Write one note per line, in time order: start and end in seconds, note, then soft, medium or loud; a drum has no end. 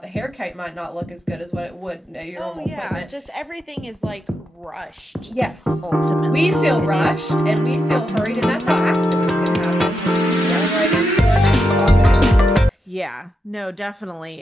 0.15 kick loud
0.15 closed hi-hat medium
0.32 closed hi-hat medium
0.50 closed hi-hat medium
0.67 closed hi-hat medium
0.76 closed hi-hat soft
0.84 closed hi-hat medium
1.01 kick medium
1.01 closed hi-hat medium
1.19 closed hi-hat medium
1.27 kick loud
1.36 closed hi-hat medium
1.45 closed hi-hat soft
1.53 kick loud
1.53 closed hi-hat medium
1.70 closed hi-hat medium
1.88 closed hi-hat medium
2.05 closed hi-hat medium
2.14 closed hi-hat soft
2.22 closed hi-hat medium
2.39 closed hi-hat medium
2.56 closed hi-hat medium
2.65 kick loud
2.74 closed hi-hat medium
2.83 closed hi-hat soft
2.91 kick loud
2.91 closed hi-hat medium
3.08 closed hi-hat medium
3.25 closed hi-hat medium
3.43 closed hi-hat medium
3.52 closed hi-hat soft
3.60 closed hi-hat medium
3.77 kick medium
3.77 closed hi-hat medium
3.94 closed hi-hat medium
4.03 kick loud
4.12 closed hi-hat medium
4.21 closed hi-hat soft
4.29 kick loud
4.29 closed hi-hat medium
4.46 closed hi-hat medium
4.55 closed hi-hat soft
4.63 closed hi-hat medium
4.81 closed hi-hat medium
4.90 closed hi-hat soft
4.98 closed hi-hat medium
5.15 kick medium
5.15 closed hi-hat medium
5.32 closed hi-hat medium
5.41 kick loud
5.50 closed hi-hat medium
5.59 closed hi-hat soft
5.66 5.72 D#3 medium
5.66 5.72 D4 medium
5.66 5.72 F4 medium
5.66 5.72 G4 medium
5.66 kick loud
5.66 closed hi-hat medium
5.84 closed hi-hat medium
5.91 6.50 D#3 medium
5.91 6.51 D4 medium
5.91 6.51 F4 medium
5.91 6.52 G4 loud
6.01 closed hi-hat medium
6.19 closed hi-hat medium
6.28 closed hi-hat soft
6.36 closed hi-hat medium
6.52 7.02 D#3 medium
6.52 7.03 D4 medium
6.52 7.03 F4 medium
6.52 7.04 A#4 medium
6.52 kick medium
6.52 closed hi-hat medium
6.70 closed hi-hat medium
6.79 kick loud
6.88 closed hi-hat medium
6.96 closed hi-hat soft
7.04 7.10 D#3 medium
7.04 7.10 D4 medium
7.04 7.10 F4 medium
7.04 7.10 G4 loud
7.04 kick loud
7.04 closed hi-hat medium
7.22 closed hi-hat medium
7.29 7.88 D#3 medium
7.29 7.89 D4 medium
7.29 7.89 F4 medium
7.29 7.90 G4 medium
7.39 closed hi-hat medium
7.57 closed hi-hat medium
7.65 closed hi-hat soft
7.74 closed hi-hat medium
7.90 7.96 D#3 medium
7.90 7.96 D4 medium
7.90 7.96 F4 medium
7.90 7.97 G4 medium
7.90 closed hi-hat medium
8.08 closed hi-hat medium
8.17 kick loud
8.25 closed hi-hat medium
8.34 closed hi-hat soft
8.42 8.48 F3 medium
8.42 8.48 D#4 medium
8.42 8.48 G4 medium
8.42 8.48 A4 medium
8.42 kick loud
8.42 closed hi-hat medium
8.42 riser medium
8.60 closed hi-hat medium
8.68 9.26 F3 medium
8.68 9.27 D#4 medium
8.68 9.27 G4 medium
8.68 9.28 A4 loud
8.77 closed hi-hat medium
8.95 closed hi-hat medium
9.03 closed hi-hat soft
9.12 closed hi-hat medium
9.28 9.78 F3 medium
9.28 9.79 D#4 medium
9.28 9.79 G4 medium
9.28 9.79 C5 medium
9.28 kick medium
9.28 closed hi-hat medium
9.46 closed hi-hat medium
9.55 kick loud
9.63 closed hi-hat medium
9.72 closed hi-hat soft
9.80 9.86 F3 medium
9.80 9.86 D#4 medium
9.80 9.86 G4 medium
9.80 9.86 A4 loud
9.80 kick loud
9.80 closed hi-hat medium
9.98 closed hi-hat medium
10.05 10.64 F3 medium
10.05 10.65 D#4 medium
10.05 10.65 G4 medium
10.05 10.66 A4 medium
10.05 closed hi-hat soft
10.15 closed hi-hat medium
10.32 closed hi-hat medium
10.41 closed hi-hat soft
10.50 closed hi-hat medium
10.67 closed hi-hat medium
10.84 closed hi-hat medium
10.92 10.98 F3 medium
10.92 10.98 D#4 medium
10.92 10.98 G4 medium
10.92 10.98 C5 medium
10.92 kick loud
11.01 closed hi-hat medium
11.10 closed hi-hat soft
11.18 11.52 G1 loud
11.18 11.24 G3 medium
11.18 11.24 F4 medium
11.18 11.24 A4 medium
11.18 11.24 A#4 loud
11.18 11.36 F5 loud
11.18 kick loud
11.18 closed hi-hat medium
11.18 crash loud
11.18 tambourine soft
11.36 11.68 G5 loud
11.36 cross-stick soft
11.36 closed hi-hat medium
11.43 12.02 G3 loud
11.43 12.03 F4 medium
11.43 12.03 A4 medium
11.43 12.04 A#4 loud
11.43 tambourine medium
11.53 snare loud
11.53 closed hi-hat loud
11.53 tambourine medium
11.70 11.88 D5 loud
11.70 closed hi-hat medium
11.79 closed hi-hat soft
11.88 12.21 F1 medium
11.88 11.95 F5 loud
11.88 closed hi-hat loud
11.88 tambourine medium
12.03 12.54 G3 medium
12.03 12.54 F4 medium
12.03 12.55 A4 medium
12.03 12.55 A#4 medium
12.03 12.40 D#5 loud
12.03 kick medium
12.03 closed hi-hat medium
12.03 tambourine soft
12.14 tambourine medium
12.22 snare loud
12.22 closed hi-hat loud
12.31 kick loud
12.31 cross-stick soft
12.39 12.55 D5 loud
12.39 cross-stick soft
12.39 closed hi-hat medium
12.48 closed hi-hat soft
12.56 12.69 G1 loud
12.56 12.61 G3 loud
12.56 12.62 F4 medium
12.56 12.62 A4 medium
12.56 12.62 A#4 loud
12.56 12.69 C5 loud
12.56 kick loud
12.56 closed hi-hat medium
12.56 tambourine soft